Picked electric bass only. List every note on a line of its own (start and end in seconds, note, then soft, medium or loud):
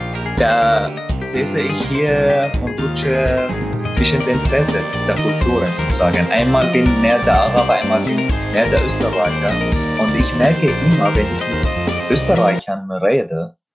0.00 0.33 A#1 medium
0.37 0.48 D#2 medium
0.62 0.83 D2 medium
1.10 1.21 C2 medium
1.36 1.78 G2 medium
1.84 1.94 C2 medium
2.08 2.29 C2 medium
2.54 2.65 G#1 medium
2.79 3.21 D#2 medium
3.26 3.37 G#1 medium
3.51 3.72 G#1 medium
3.98 4.19 D#2 loud
4.34 4.45 D2 medium
4.58 4.79 D#2 loud
4.94 5.15 A#1 medium
5.19 5.40 D#3 loud
5.42 5.63 F2 loud
5.79 5.89 D#2 medium
6.02 6.23 F2 medium
6.39 6.59 C2 medium
6.63 6.83 F3 loud
6.86 7.07 C2 loud
7.22 7.33 A#1 loud
7.47 7.68 C2 loud
7.84 8.04 G2 medium
8.06 8.27 C3 loud
8.30 8.51 G#1 medium
8.66 8.76 G1 loud
8.89 9.10 G#1 loud
9.26 9.47 D#2 medium
9.50 9.71 A#1 medium
9.72 9.94 D#2 medium
10.08 10.19 D2 loud
10.32 10.53 D#2 medium
10.68 10.89 A#1 medium
10.93 11.14 D#3 loud
11.15 11.37 F2 medium
11.53 11.63 D#2 medium
11.76 11.97 F2 medium
12.12 12.33 C2 medium
12.36 12.57 F3 loud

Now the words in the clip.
da sitze ich hier und rutsche zwischen den Sessel der Kulturen sozusagen. Einmal bin mehr der Araber, einmal bin mehr der Österreicher. Und ich merke immer, wenn ich mit Österreichern rede